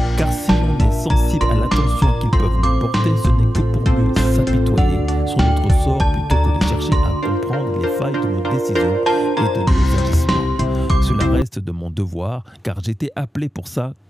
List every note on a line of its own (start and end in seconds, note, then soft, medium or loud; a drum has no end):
0.00 0.31 A#1 loud
0.00 0.15 D4 loud
0.00 0.15 F4 medium
0.00 0.15 A#4 medium
0.00 0.15 D5 loud
0.00 0.51 G5 medium
0.18 0.46 D4 medium
0.18 0.46 F4 medium
0.18 0.46 A#4 medium
0.18 0.46 D5 medium
0.18 closed hi-hat medium
0.49 0.70 A#1 loud
0.49 0.76 D4 medium
0.49 0.76 F4 medium
0.49 0.76 A#4 medium
0.49 0.76 D5 medium
0.49 1.12 A5 medium
0.49 snare loud
0.49 closed hi-hat medium
0.80 1.01 A#1 medium
0.80 1.07 D4 medium
0.80 1.07 F4 medium
0.80 1.07 A#4 medium
0.80 1.07 E5 medium
0.80 kick medium
0.80 closed hi-hat medium
1.10 1.32 A#1 loud
1.10 1.37 D4 medium
1.10 1.38 F4 medium
1.10 1.38 A#4 medium
1.10 1.38 D5 medium
1.10 1.42 A#5 loud
1.10 kick medium
1.10 closed hi-hat medium
1.41 1.62 A#1 loud
1.41 1.68 D4 loud
1.41 1.68 F4 medium
1.41 1.68 A#4 medium
1.41 1.68 D5 loud
1.41 1.72 C6 loud
1.41 closed hi-hat medium
1.71 1.93 A#1 loud
1.71 1.99 D4 medium
1.71 1.99 F4 medium
1.71 1.99 A#4 medium
1.71 1.99 D5 loud
1.71 2.00 D6 loud
1.71 snare loud
1.71 closed hi-hat medium
2.02 2.24 A#1 medium
2.02 2.29 D4 medium
2.02 2.29 F4 medium
2.02 2.29 A#4 medium
2.02 2.29 D5 medium
2.02 2.16 A#5 medium
2.02 kick medium
2.02 closed hi-hat medium
2.33 2.76 A1 loud
2.33 2.60 C4 loud
2.33 2.60 F4 medium
2.33 2.60 A4 medium
2.33 2.60 C5 loud
2.33 2.64 C6 loud
2.33 kick loud
2.33 closed hi-hat medium
2.63 2.91 C4 medium
2.63 2.91 F4 medium
2.63 2.91 A4 medium
2.63 2.91 C5 medium
2.63 2.95 D6 medium
2.63 closed hi-hat medium
2.94 3.15 A1 loud
2.94 3.21 C4 medium
2.94 3.21 F4 medium
2.94 3.21 A4 medium
2.94 3.21 C5 medium
2.94 3.51 C6 medium
2.94 snare loud
2.94 closed hi-hat medium
3.24 3.46 A1 loud
3.24 3.52 C4 medium
3.24 3.52 F4 medium
3.24 3.52 A4 medium
3.24 3.52 C5 medium
3.24 kick medium
3.24 closed hi-hat medium
3.55 3.77 A1 loud
3.55 3.82 C4 medium
3.55 3.82 F4 medium
3.55 3.82 A4 medium
3.55 3.82 C5 medium
3.55 closed hi-hat medium
3.86 4.07 A1 medium
3.86 4.13 C4 loud
3.86 4.13 F4 loud
3.86 4.13 A4 loud
3.86 4.13 C5 loud
3.86 kick medium
3.86 closed hi-hat medium
4.16 4.38 A1 loud
4.16 4.44 C4 loud
4.16 4.44 F4 loud
4.16 4.44 A4 loud
4.16 4.44 C5 loud
4.16 snare loud
4.16 closed hi-hat medium
4.47 4.69 A1 medium
4.47 4.74 C4 medium
4.47 4.74 F4 medium
4.47 4.74 A4 medium
4.47 4.74 C5 loud
4.47 closed hi-hat medium
4.78 5.21 D2 loud
4.78 5.05 D4 loud
4.78 5.05 F#4 medium
4.78 5.05 A4 medium
4.78 5.05 D5 loud
4.78 5.35 F#5 medium
4.78 kick loud
4.78 closed hi-hat medium
5.08 5.35 D4 medium
5.08 5.35 F#4 medium
5.08 5.35 A4 medium
5.08 5.35 D5 medium
5.08 closed hi-hat medium
5.39 5.60 D2 loud
5.39 5.66 D4 medium
5.39 5.66 F#4 medium
5.39 5.66 A4 medium
5.39 5.66 D5 medium
5.39 5.96 G5 medium
5.39 snare loud
5.39 closed hi-hat medium
5.69 5.91 D2 medium
5.69 5.97 D4 medium
5.69 5.97 F#4 medium
5.69 5.97 A4 medium
5.69 5.97 D5 medium
5.69 kick medium
5.69 closed hi-hat medium
6.00 6.22 D2 loud
6.00 6.27 D4 medium
6.00 6.27 F#4 medium
6.00 6.27 A4 medium
6.00 6.27 D5 medium
6.00 6.32 A5 loud
6.00 kick medium
6.00 closed hi-hat medium
6.31 6.52 D2 loud
6.31 6.58 D4 loud
6.31 6.58 F#4 medium
6.31 6.58 A4 medium
6.31 6.58 D5 loud
6.31 6.94 A#5 loud
6.31 closed hi-hat medium
6.61 6.83 D2 loud
6.61 6.88 D4 medium
6.61 6.88 F#4 medium
6.61 6.88 A4 medium
6.61 6.88 D5 loud
6.61 snare loud
6.61 closed hi-hat medium
6.92 7.13 D2 loud
6.92 7.19 D4 medium
6.92 7.19 F#4 medium
6.92 7.19 A4 medium
6.92 7.19 D5 medium
6.92 9.02 C6 medium
6.92 kick loud
6.92 closed hi-hat medium
7.22 7.50 D4 loud
7.22 7.50 F4 medium
7.22 7.50 A#4 medium
7.22 7.50 C5 loud
7.53 7.80 D4 medium
7.53 7.80 F4 medium
7.53 7.80 A#4 medium
7.53 7.80 C5 medium
7.83 8.11 D4 medium
7.83 8.11 F4 medium
7.83 8.11 A#4 medium
7.83 8.11 C5 loud
8.14 8.41 D4 medium
8.14 8.41 F4 medium
8.14 8.41 A#4 medium
8.14 8.41 C5 loud
8.45 8.72 D4 medium
8.45 8.72 F4 medium
8.45 8.72 A#4 medium
8.45 8.72 C5 loud
8.75 9.03 D4 loud
8.75 9.03 F4 loud
8.75 9.03 A#4 loud
8.75 9.03 C5 loud
9.06 9.33 D4 loud
9.06 9.33 F4 loud
9.06 9.33 A#4 loud
9.06 9.33 C5 loud
9.06 9.35 A5 loud
9.37 9.64 D4 medium
9.37 9.64 F4 medium
9.37 9.64 A#4 medium
9.37 9.64 C5 loud
9.37 9.68 A#5 medium
9.67 10.10 C2 loud
9.67 9.95 C4 loud
9.67 9.95 E4 medium
9.67 9.95 G4 medium
9.67 9.95 C5 loud
9.67 10.27 C6 loud
9.67 kick loud
9.67 closed hi-hat medium
9.67 crash loud
9.98 10.25 C4 medium
9.98 10.25 E4 medium
9.98 10.25 G4 medium
9.98 10.25 C5 medium
9.98 closed hi-hat medium
10.13 mid tom medium
10.28 10.50 C2 loud
10.28 10.56 C4 medium
10.28 10.56 E4 medium
10.28 10.56 G4 medium
10.28 10.56 C5 medium
10.28 10.92 C6 loud
10.28 snare loud
10.28 closed hi-hat medium
10.59 10.81 C2 loud
10.59 10.86 C4 medium
10.59 10.86 E4 medium
10.59 10.86 G4 medium
10.59 10.86 C5 medium
10.59 closed hi-hat medium
10.90 11.11 C2 loud
10.90 11.17 C4 medium
10.90 11.17 E4 medium
10.90 11.17 G4 medium
10.90 11.17 C5 medium
10.90 11.42 D6 loud
10.90 kick medium
10.90 closed hi-hat medium
11.20 11.42 C2 loud
11.20 11.42 C4 loud
11.20 11.42 E4 medium
11.20 11.42 G4 medium
11.20 11.42 C5 loud
11.20 closed hi-hat medium